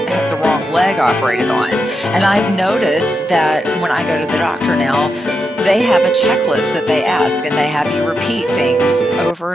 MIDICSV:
0, 0, Header, 1, 3, 480
1, 0, Start_track
1, 0, Tempo, 321543
1, 161, Time_signature, 4, 2, 24, 8
1, 13894, End_track
2, 0, Start_track
2, 0, Title_t, "Steel-string acoustic guitar"
2, 0, Program_c, 0, 25
2, 157, Note_on_c, 0, 73, 91
2, 909, Note_off_c, 0, 73, 0
2, 915, Note_on_c, 0, 69, 74
2, 1611, Note_on_c, 0, 67, 73
2, 1616, Note_off_c, 0, 69, 0
2, 1896, Note_off_c, 0, 67, 0
2, 1896, Note_on_c, 0, 66, 74
2, 2386, Note_off_c, 0, 66, 0
2, 2392, Note_on_c, 0, 69, 65
2, 2561, Note_off_c, 0, 69, 0
2, 2561, Note_on_c, 0, 71, 73
2, 2849, Note_off_c, 0, 71, 0
2, 2849, Note_on_c, 0, 73, 69
2, 3809, Note_off_c, 0, 73, 0
2, 4026, Note_on_c, 0, 72, 77
2, 5476, Note_off_c, 0, 72, 0
2, 5482, Note_on_c, 0, 69, 68
2, 7610, Note_off_c, 0, 69, 0
2, 7882, Note_on_c, 0, 74, 87
2, 8652, Note_off_c, 0, 74, 0
2, 8661, Note_on_c, 0, 72, 82
2, 9623, Note_off_c, 0, 72, 0
2, 9624, Note_on_c, 0, 71, 69
2, 9699, Note_off_c, 0, 71, 0
2, 9812, Note_on_c, 0, 69, 79
2, 10565, Note_on_c, 0, 78, 79
2, 10576, Note_off_c, 0, 69, 0
2, 10995, Note_off_c, 0, 78, 0
2, 11725, Note_on_c, 0, 74, 95
2, 12483, Note_off_c, 0, 74, 0
2, 12489, Note_on_c, 0, 71, 79
2, 13367, Note_off_c, 0, 71, 0
2, 13441, Note_on_c, 0, 69, 85
2, 13894, Note_off_c, 0, 69, 0
2, 13894, End_track
3, 0, Start_track
3, 0, Title_t, "Steel-string acoustic guitar"
3, 0, Program_c, 1, 25
3, 164, Note_on_c, 1, 45, 66
3, 167, Note_on_c, 1, 49, 63
3, 172, Note_on_c, 1, 52, 62
3, 175, Note_on_c, 1, 57, 61
3, 177, Note_on_c, 1, 61, 77
3, 182, Note_on_c, 1, 67, 62
3, 460, Note_off_c, 1, 45, 0
3, 461, Note_off_c, 1, 49, 0
3, 464, Note_off_c, 1, 52, 0
3, 465, Note_off_c, 1, 57, 0
3, 466, Note_off_c, 1, 61, 0
3, 468, Note_off_c, 1, 67, 0
3, 642, Note_on_c, 1, 49, 70
3, 643, Note_on_c, 1, 45, 68
3, 652, Note_on_c, 1, 52, 73
3, 652, Note_on_c, 1, 57, 76
3, 659, Note_on_c, 1, 61, 88
3, 662, Note_on_c, 1, 67, 73
3, 802, Note_off_c, 1, 45, 0
3, 802, Note_off_c, 1, 49, 0
3, 807, Note_off_c, 1, 52, 0
3, 807, Note_off_c, 1, 57, 0
3, 810, Note_off_c, 1, 61, 0
3, 812, Note_off_c, 1, 67, 0
3, 1120, Note_on_c, 1, 49, 65
3, 1121, Note_on_c, 1, 45, 58
3, 1123, Note_on_c, 1, 52, 64
3, 1132, Note_on_c, 1, 61, 71
3, 1134, Note_on_c, 1, 57, 56
3, 1137, Note_on_c, 1, 67, 70
3, 1418, Note_off_c, 1, 49, 0
3, 1419, Note_off_c, 1, 45, 0
3, 1419, Note_off_c, 1, 52, 0
3, 1424, Note_off_c, 1, 61, 0
3, 1425, Note_off_c, 1, 57, 0
3, 1427, Note_off_c, 1, 67, 0
3, 1586, Note_on_c, 1, 45, 78
3, 1593, Note_on_c, 1, 49, 81
3, 1600, Note_on_c, 1, 52, 85
3, 1604, Note_on_c, 1, 57, 88
3, 1607, Note_on_c, 1, 61, 83
3, 1610, Note_on_c, 1, 67, 92
3, 1754, Note_off_c, 1, 45, 0
3, 1757, Note_off_c, 1, 49, 0
3, 1761, Note_off_c, 1, 52, 0
3, 1763, Note_off_c, 1, 57, 0
3, 1764, Note_off_c, 1, 61, 0
3, 1766, Note_off_c, 1, 67, 0
3, 2070, Note_on_c, 1, 50, 62
3, 2080, Note_on_c, 1, 57, 56
3, 2086, Note_on_c, 1, 60, 65
3, 2087, Note_on_c, 1, 66, 65
3, 2092, Note_on_c, 1, 69, 66
3, 2373, Note_off_c, 1, 50, 0
3, 2378, Note_off_c, 1, 57, 0
3, 2381, Note_off_c, 1, 60, 0
3, 2382, Note_off_c, 1, 66, 0
3, 2384, Note_off_c, 1, 69, 0
3, 2556, Note_on_c, 1, 57, 77
3, 2557, Note_on_c, 1, 50, 66
3, 2563, Note_on_c, 1, 60, 76
3, 2573, Note_on_c, 1, 66, 75
3, 2578, Note_on_c, 1, 69, 91
3, 2720, Note_off_c, 1, 50, 0
3, 2720, Note_off_c, 1, 57, 0
3, 2723, Note_off_c, 1, 60, 0
3, 2728, Note_off_c, 1, 66, 0
3, 2730, Note_off_c, 1, 69, 0
3, 3029, Note_on_c, 1, 45, 60
3, 3029, Note_on_c, 1, 49, 61
3, 3037, Note_on_c, 1, 57, 64
3, 3038, Note_on_c, 1, 52, 60
3, 3043, Note_on_c, 1, 61, 56
3, 3047, Note_on_c, 1, 67, 68
3, 3333, Note_off_c, 1, 45, 0
3, 3333, Note_off_c, 1, 49, 0
3, 3337, Note_off_c, 1, 52, 0
3, 3337, Note_off_c, 1, 57, 0
3, 3340, Note_off_c, 1, 61, 0
3, 3342, Note_off_c, 1, 67, 0
3, 3513, Note_on_c, 1, 49, 79
3, 3518, Note_on_c, 1, 45, 78
3, 3524, Note_on_c, 1, 52, 74
3, 3530, Note_on_c, 1, 57, 78
3, 3535, Note_on_c, 1, 67, 81
3, 3536, Note_on_c, 1, 61, 90
3, 3678, Note_off_c, 1, 49, 0
3, 3681, Note_off_c, 1, 45, 0
3, 3683, Note_off_c, 1, 52, 0
3, 3687, Note_off_c, 1, 57, 0
3, 3689, Note_off_c, 1, 67, 0
3, 3690, Note_off_c, 1, 61, 0
3, 3991, Note_on_c, 1, 50, 58
3, 4001, Note_on_c, 1, 57, 60
3, 4009, Note_on_c, 1, 60, 60
3, 4010, Note_on_c, 1, 66, 60
3, 4014, Note_on_c, 1, 69, 64
3, 4294, Note_off_c, 1, 50, 0
3, 4299, Note_off_c, 1, 57, 0
3, 4303, Note_off_c, 1, 60, 0
3, 4304, Note_off_c, 1, 66, 0
3, 4306, Note_off_c, 1, 69, 0
3, 4476, Note_on_c, 1, 50, 59
3, 4485, Note_on_c, 1, 57, 59
3, 4485, Note_on_c, 1, 60, 60
3, 4488, Note_on_c, 1, 66, 71
3, 4491, Note_on_c, 1, 69, 80
3, 4640, Note_off_c, 1, 50, 0
3, 4644, Note_off_c, 1, 57, 0
3, 4645, Note_off_c, 1, 60, 0
3, 4646, Note_off_c, 1, 66, 0
3, 4647, Note_off_c, 1, 69, 0
3, 4958, Note_on_c, 1, 50, 58
3, 4963, Note_on_c, 1, 57, 52
3, 4965, Note_on_c, 1, 60, 59
3, 4975, Note_on_c, 1, 66, 64
3, 4979, Note_on_c, 1, 69, 58
3, 5258, Note_off_c, 1, 50, 0
3, 5261, Note_off_c, 1, 57, 0
3, 5261, Note_off_c, 1, 60, 0
3, 5266, Note_off_c, 1, 66, 0
3, 5268, Note_off_c, 1, 69, 0
3, 5445, Note_on_c, 1, 57, 76
3, 5446, Note_on_c, 1, 50, 81
3, 5450, Note_on_c, 1, 60, 79
3, 5456, Note_on_c, 1, 66, 86
3, 5466, Note_on_c, 1, 69, 85
3, 5605, Note_off_c, 1, 50, 0
3, 5605, Note_off_c, 1, 57, 0
3, 5607, Note_off_c, 1, 60, 0
3, 5610, Note_off_c, 1, 66, 0
3, 5615, Note_off_c, 1, 69, 0
3, 5924, Note_on_c, 1, 43, 49
3, 5930, Note_on_c, 1, 50, 53
3, 5931, Note_on_c, 1, 53, 62
3, 5939, Note_on_c, 1, 62, 67
3, 5941, Note_on_c, 1, 59, 62
3, 5945, Note_on_c, 1, 67, 69
3, 6221, Note_off_c, 1, 43, 0
3, 6224, Note_off_c, 1, 50, 0
3, 6225, Note_off_c, 1, 53, 0
3, 6229, Note_off_c, 1, 62, 0
3, 6230, Note_off_c, 1, 59, 0
3, 6232, Note_off_c, 1, 67, 0
3, 6397, Note_on_c, 1, 43, 67
3, 6399, Note_on_c, 1, 50, 77
3, 6406, Note_on_c, 1, 53, 70
3, 6406, Note_on_c, 1, 59, 76
3, 6412, Note_on_c, 1, 62, 76
3, 6412, Note_on_c, 1, 67, 72
3, 6561, Note_off_c, 1, 43, 0
3, 6562, Note_off_c, 1, 50, 0
3, 6565, Note_off_c, 1, 53, 0
3, 6566, Note_off_c, 1, 59, 0
3, 6568, Note_off_c, 1, 62, 0
3, 6568, Note_off_c, 1, 67, 0
3, 6868, Note_on_c, 1, 43, 62
3, 6873, Note_on_c, 1, 50, 57
3, 6877, Note_on_c, 1, 53, 65
3, 6881, Note_on_c, 1, 59, 71
3, 6888, Note_on_c, 1, 62, 61
3, 6889, Note_on_c, 1, 67, 64
3, 7174, Note_off_c, 1, 43, 0
3, 7176, Note_off_c, 1, 50, 0
3, 7178, Note_off_c, 1, 53, 0
3, 7180, Note_off_c, 1, 59, 0
3, 7183, Note_off_c, 1, 62, 0
3, 7184, Note_off_c, 1, 67, 0
3, 7352, Note_on_c, 1, 43, 73
3, 7360, Note_on_c, 1, 50, 81
3, 7363, Note_on_c, 1, 53, 85
3, 7369, Note_on_c, 1, 59, 82
3, 7373, Note_on_c, 1, 62, 85
3, 7376, Note_on_c, 1, 67, 89
3, 7519, Note_off_c, 1, 43, 0
3, 7523, Note_off_c, 1, 50, 0
3, 7524, Note_off_c, 1, 53, 0
3, 7527, Note_off_c, 1, 59, 0
3, 7529, Note_off_c, 1, 62, 0
3, 7530, Note_off_c, 1, 67, 0
3, 7829, Note_on_c, 1, 57, 60
3, 7830, Note_on_c, 1, 50, 55
3, 7836, Note_on_c, 1, 60, 61
3, 7842, Note_on_c, 1, 66, 66
3, 7845, Note_on_c, 1, 69, 68
3, 8134, Note_off_c, 1, 50, 0
3, 8134, Note_off_c, 1, 57, 0
3, 8137, Note_off_c, 1, 60, 0
3, 8141, Note_off_c, 1, 66, 0
3, 8142, Note_off_c, 1, 69, 0
3, 8324, Note_on_c, 1, 50, 68
3, 8328, Note_on_c, 1, 57, 78
3, 8328, Note_on_c, 1, 60, 72
3, 8335, Note_on_c, 1, 66, 81
3, 8341, Note_on_c, 1, 69, 70
3, 8485, Note_off_c, 1, 50, 0
3, 8487, Note_off_c, 1, 57, 0
3, 8487, Note_off_c, 1, 60, 0
3, 8490, Note_off_c, 1, 66, 0
3, 8493, Note_off_c, 1, 69, 0
3, 8817, Note_on_c, 1, 50, 55
3, 8823, Note_on_c, 1, 57, 66
3, 8825, Note_on_c, 1, 60, 60
3, 8827, Note_on_c, 1, 66, 69
3, 8836, Note_on_c, 1, 69, 61
3, 9108, Note_off_c, 1, 50, 0
3, 9111, Note_off_c, 1, 57, 0
3, 9112, Note_off_c, 1, 60, 0
3, 9113, Note_off_c, 1, 66, 0
3, 9118, Note_off_c, 1, 69, 0
3, 9295, Note_on_c, 1, 57, 80
3, 9297, Note_on_c, 1, 50, 70
3, 9302, Note_on_c, 1, 60, 84
3, 9304, Note_on_c, 1, 66, 82
3, 9315, Note_on_c, 1, 69, 95
3, 9450, Note_off_c, 1, 57, 0
3, 9451, Note_off_c, 1, 50, 0
3, 9454, Note_off_c, 1, 60, 0
3, 9455, Note_off_c, 1, 66, 0
3, 9460, Note_off_c, 1, 69, 0
3, 9765, Note_on_c, 1, 50, 56
3, 9769, Note_on_c, 1, 57, 67
3, 9777, Note_on_c, 1, 60, 65
3, 9781, Note_on_c, 1, 66, 63
3, 9784, Note_on_c, 1, 69, 61
3, 10062, Note_off_c, 1, 50, 0
3, 10064, Note_off_c, 1, 57, 0
3, 10068, Note_off_c, 1, 60, 0
3, 10070, Note_off_c, 1, 66, 0
3, 10071, Note_off_c, 1, 69, 0
3, 10250, Note_on_c, 1, 50, 65
3, 10253, Note_on_c, 1, 57, 71
3, 10262, Note_on_c, 1, 60, 71
3, 10263, Note_on_c, 1, 66, 68
3, 10266, Note_on_c, 1, 69, 77
3, 10407, Note_off_c, 1, 50, 0
3, 10409, Note_off_c, 1, 57, 0
3, 10413, Note_off_c, 1, 60, 0
3, 10414, Note_off_c, 1, 66, 0
3, 10415, Note_off_c, 1, 69, 0
3, 10716, Note_on_c, 1, 50, 57
3, 10724, Note_on_c, 1, 57, 60
3, 10732, Note_on_c, 1, 66, 59
3, 10733, Note_on_c, 1, 60, 60
3, 10735, Note_on_c, 1, 69, 67
3, 11017, Note_off_c, 1, 50, 0
3, 11021, Note_off_c, 1, 57, 0
3, 11025, Note_off_c, 1, 66, 0
3, 11026, Note_off_c, 1, 60, 0
3, 11027, Note_off_c, 1, 69, 0
3, 11201, Note_on_c, 1, 50, 76
3, 11208, Note_on_c, 1, 57, 77
3, 11211, Note_on_c, 1, 60, 74
3, 11217, Note_on_c, 1, 66, 80
3, 11224, Note_on_c, 1, 69, 84
3, 11362, Note_off_c, 1, 50, 0
3, 11366, Note_off_c, 1, 57, 0
3, 11367, Note_off_c, 1, 60, 0
3, 11370, Note_off_c, 1, 66, 0
3, 11374, Note_off_c, 1, 69, 0
3, 11697, Note_on_c, 1, 50, 51
3, 11698, Note_on_c, 1, 43, 58
3, 11706, Note_on_c, 1, 53, 62
3, 11708, Note_on_c, 1, 59, 62
3, 11711, Note_on_c, 1, 62, 56
3, 11714, Note_on_c, 1, 67, 66
3, 11987, Note_off_c, 1, 43, 0
3, 11987, Note_off_c, 1, 50, 0
3, 11991, Note_off_c, 1, 53, 0
3, 11992, Note_off_c, 1, 59, 0
3, 11994, Note_off_c, 1, 62, 0
3, 11996, Note_off_c, 1, 67, 0
3, 12176, Note_on_c, 1, 43, 68
3, 12185, Note_on_c, 1, 50, 72
3, 12190, Note_on_c, 1, 59, 79
3, 12193, Note_on_c, 1, 53, 69
3, 12196, Note_on_c, 1, 62, 73
3, 12198, Note_on_c, 1, 67, 66
3, 12329, Note_off_c, 1, 43, 0
3, 12334, Note_off_c, 1, 50, 0
3, 12336, Note_off_c, 1, 59, 0
3, 12338, Note_off_c, 1, 53, 0
3, 12339, Note_off_c, 1, 62, 0
3, 12340, Note_off_c, 1, 67, 0
3, 12659, Note_on_c, 1, 43, 62
3, 12659, Note_on_c, 1, 50, 57
3, 12670, Note_on_c, 1, 53, 57
3, 12671, Note_on_c, 1, 59, 57
3, 12671, Note_on_c, 1, 62, 67
3, 12673, Note_on_c, 1, 67, 62
3, 12947, Note_off_c, 1, 43, 0
3, 12947, Note_off_c, 1, 50, 0
3, 12952, Note_off_c, 1, 53, 0
3, 12953, Note_off_c, 1, 59, 0
3, 12953, Note_off_c, 1, 62, 0
3, 12954, Note_off_c, 1, 67, 0
3, 13129, Note_on_c, 1, 43, 72
3, 13129, Note_on_c, 1, 50, 85
3, 13131, Note_on_c, 1, 59, 73
3, 13135, Note_on_c, 1, 53, 74
3, 13142, Note_on_c, 1, 62, 80
3, 13144, Note_on_c, 1, 67, 85
3, 13285, Note_off_c, 1, 43, 0
3, 13285, Note_off_c, 1, 50, 0
3, 13286, Note_off_c, 1, 59, 0
3, 13288, Note_off_c, 1, 53, 0
3, 13291, Note_off_c, 1, 62, 0
3, 13293, Note_off_c, 1, 67, 0
3, 13598, Note_on_c, 1, 43, 60
3, 13611, Note_on_c, 1, 50, 69
3, 13613, Note_on_c, 1, 53, 59
3, 13614, Note_on_c, 1, 62, 59
3, 13616, Note_on_c, 1, 59, 56
3, 13616, Note_on_c, 1, 67, 72
3, 13894, Note_off_c, 1, 43, 0
3, 13894, Note_off_c, 1, 50, 0
3, 13894, Note_off_c, 1, 53, 0
3, 13894, Note_off_c, 1, 59, 0
3, 13894, Note_off_c, 1, 62, 0
3, 13894, Note_off_c, 1, 67, 0
3, 13894, End_track
0, 0, End_of_file